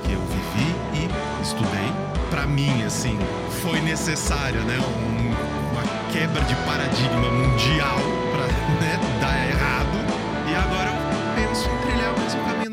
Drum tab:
CC |----------------|----------------|----------------|x---------------|
HH |o---o---o---o---|o---o---o---o---|o---o---o---o---|----o---o---o---|
SD |----o-------o---|----o------oo--o|----o------oo--o|----o-------o---|
BD |o-o----oo-------|o-o----oo-------|o-o----oo-------|o-----o-o-o-----|

CC |----------------|----------------|
HH |o---o---o---o---|o---o---o---o---|
SD |----o-------o---|----o-------o---|
BD |o-----o-o-o-----|o-----o-o-o-----|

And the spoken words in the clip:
que eu vivi e estudei. Pra mim, assim, foi necessário, né, um- uma quebra de paradigma mundial pra, né, dar errado. E agora eu penso em trilhar o mesmo caminho